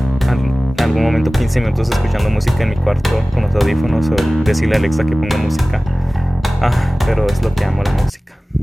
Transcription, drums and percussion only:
0.21 cajon bass medium
0.50 cajon slap soft
0.78 cajon slap medium
1.06 cajon slap soft
1.34 cajon bass medium
1.50 cajon slap soft
1.63 cajon slap soft
1.92 cajon slap medium
2.19 cajon bass medium
2.48 cajon bass medium
2.76 cajon slap soft
3.05 cajon slap medium
3.33 cajon slap soft
3.61 cajon bass medium
3.89 cajon slap soft
4.18 cajon slap loud
4.46 cajon bass medium
4.74 cajon bass medium
5.02 cajon slap soft
5.31 cajon slap medium
5.59 cajon bass medium
5.87 cajon slap soft
6.16 cajon slap soft
6.45 cajon slap medium
6.72 cajon bass medium
7.00 cajon bass medium
7.00 cajon slap soft
7.29 cajon slap medium
7.43 cajon slap soft
7.57 cajon slap soft
7.57 cajon slap medium
7.85 cajon slap medium
7.98 cajon bass medium

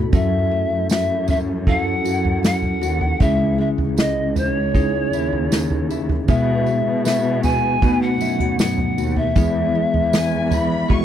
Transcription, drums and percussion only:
0.13 kick loud
0.13 floor tom loud
0.13 tambourine soft
0.89 snare loud
0.89 tambourine medium
1.28 floor tom medium
1.28 tambourine medium
1.67 kick medium
1.67 floor tom medium
2.05 tambourine medium
2.25 floor tom medium
2.44 snare loud
2.44 tambourine medium
2.62 floor tom medium
2.83 tambourine medium
3.01 floor tom medium
3.20 kick loud
3.20 floor tom loud
3.20 tambourine soft
3.78 floor tom medium
3.98 snare loud
3.98 tambourine medium
4.36 floor tom medium
4.36 tambourine medium
4.74 kick medium
4.74 floor tom medium
4.74 tambourine soft
5.13 tambourine soft
5.33 floor tom medium
5.52 snare loud
5.52 tambourine medium
5.70 floor tom medium
5.91 tambourine soft
6.09 floor tom medium
6.28 kick loud
6.28 floor tom loud
6.28 tambourine soft
6.66 tambourine soft
7.05 snare loud
7.05 tambourine medium
7.43 floor tom medium
7.43 tambourine medium
7.82 kick medium
7.82 floor tom medium
7.82 tambourine soft
8.21 tambourine soft
8.40 floor tom medium
8.59 snare loud
8.59 tambourine medium
8.78 floor tom medium
8.98 tambourine soft
9.16 floor tom medium
9.36 kick loud
9.36 floor tom loud
9.36 tambourine soft
9.94 floor tom medium
10.13 snare loud
10.13 tambourine medium
10.51 floor tom medium
10.51 tambourine medium
10.90 kick medium
10.90 floor tom medium

